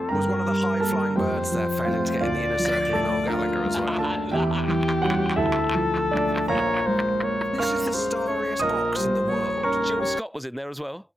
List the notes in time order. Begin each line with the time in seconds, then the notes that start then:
Already playing: F3 A3 C4 F4 A4 C5 D5 C6 D6
0.09 G2 A#4 G5 A#5
0.45 G3
0.81 G3 A#3 A4 A5
1.16 F2 G4 C5 G5
1.52 F3
1.85 A3 C4 F4 F5
2.21 D2 F4 D5 F5
2.59 F3
2.93 A3 A4 A5
3.28 D4 F4 A#4 A#5
3.65 A3
3.99 D4 A4 A5
4.32 E2 G4 E5 G5
4.68 E3
5.02 G3 C#4 F#4 F#5
5.36 D2 E4 A4 E5
5.74 F3
6.11 A3 D4 D5
6.48 A#1 A#4 C#5 F5 A#5
6.86 G#3 C5
7.22 A#3 C#5
7.58 C#4 A#4 F5 C#6 F6
7.94 G#4 C5
8.27 C#4 C#5
8.60 A#1 A#4 D#5 D#6
8.96 G3 C5
9.29 A#3 C#5
9.63 C#4 A#4 C#5 A#5 C#6
9.98 G4 C#5